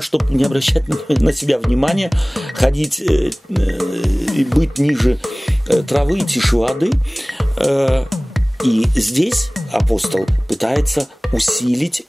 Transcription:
0.20 kick, percussion blips
0.44 mid tom, open hi-hat
0.68 kick, claves
0.92 open hi-hat, percussion blips
1.16 kick
1.29 claves
1.40 open hi-hat
1.64 kick, percussion blips
1.88 mid tom, open hi-hat, claves
2.12 kick
2.36 mid tom, open hi-hat, percussion blips
2.49 claves
2.60 kick
2.84 open hi-hat
3.08 kick, percussion blips, claves
3.32 open hi-hat
3.56 kick
3.69 claves
3.80 open hi-hat, percussion blips
4.04 kick
4.28 mid tom, open hi-hat, claves
4.52 kick, percussion blips
4.76 open hi-hat
4.89 claves
5.00 kick
5.24 open hi-hat, percussion blips
5.48 kick, claves
5.72 mid tom, open hi-hat
5.96 kick, percussion blips
6.09 claves
6.20 mid tom, open hi-hat
6.44 kick
6.68 open hi-hat, percussion blips, claves
6.92 kick
7.16 open hi-hat
7.29 claves
7.40 kick, percussion blips
7.64 open hi-hat
7.88 kick, percussion blips
8.12 mid tom, open hi-hat
8.36 kick, claves
8.60 open hi-hat, percussion blips
8.84 kick
8.97 claves
9.08 open hi-hat
9.32 kick, cross-stick, percussion blips
9.56 mid tom, open hi-hat, claves
9.80 kick
10.04 mid tom, open hi-hat, percussion blips
10.17 claves
10.28 kick
10.52 open hi-hat
10.76 kick, percussion blips, claves
11.00 open hi-hat
11.24 kick, cross-stick
11.37 claves
11.48 open hi-hat, percussion blips

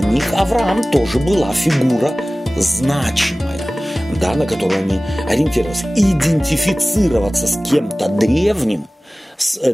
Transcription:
Already playing: F3 A#3 D4
0.02 A#1 A#2 D3 F3 F4, closed hi-hat
0.21 D4 F5, clap, closed hi-hat
0.31 D3
0.40 A1 C#4 F4, closed hi-hat
0.58 D4, closed hi-hat
0.69 cross-stick
0.77 A#3, cross-stick, closed hi-hat
0.96 A#1 F3 E4, closed hi-hat
1.15 A#1 A#3 E4, closed hi-hat
1.21 closed hi-hat
1.27 closed hi-hat
1.33 D4, closed hi-hat
1.52 F4, open hi-hat
1.71 E4 F5, clap, closed hi-hat
1.90 D4 F4, closed hi-hat
2.09 D4, closed hi-hat
2.18 cross-stick
2.27 A#3, closed hi-hat
2.46 D2 F3 E4, closed hi-hat
2.65 A3 E4, closed hi-hat
2.70 closed hi-hat
2.75 closed hi-hat
2.79 closed hi-hat
2.83 D4, closed hi-hat
3.02 D2 E4 F4, closed hi-hat
3.21 E4 F4, clap, closed hi-hat
3.40 D2 C#4 E4, closed hi-hat
3.58 D4, closed hi-hat
3.68 D3, cross-stick
3.77 A3, cross-stick, closed hi-hat
3.96 D2 F3 E4, closed hi-hat
4.15 D2 A3 E4, closed hi-hat
4.20 closed hi-hat
4.25 closed hi-hat
4.29 closed hi-hat
4.33 D4, closed hi-hat
4.52 E4 F4, open hi-hat
4.71 E4 F4, clap, closed hi-hat
4.90 D2 D4 E4, closed hi-hat
5.09 D2 D4, closed hi-hat
5.18 cross-stick
5.27 A3, cross-stick, open hi-hat
5.46 A#1 F3 F4, closed hi-hat
5.65 A#3 F4, closed hi-hat
5.70 closed hi-hat
5.75 closed hi-hat
5.79 closed hi-hat
5.83 D4, closed hi-hat
6.02 A#1 F4, closed hi-hat
6.21 D4 F5, clap, closed hi-hat
6.31 D3
6.40 A1 C#4 F4, closed hi-hat
6.58 D4, closed hi-hat
6.68 cross-stick
6.77 A#3, cross-stick, closed hi-hat
6.96 A#1 F3 E4, closed hi-hat
7.15 A#1 A#3 E4, closed hi-hat
7.21 closed hi-hat
7.27 closed hi-hat
7.33 D4, closed hi-hat
7.52 F4, open hi-hat
7.71 E4 F5, clap
7.90 D4 F4, closed hi-hat
8.08 D4, closed hi-hat
8.18 cross-stick
8.27 D2 F3 A3 D4 E4, crash

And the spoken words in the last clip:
них Авраам тоже была фигура значимая, да, на которую они ориентировались. Идентифицироваться с кем-то древним– с э,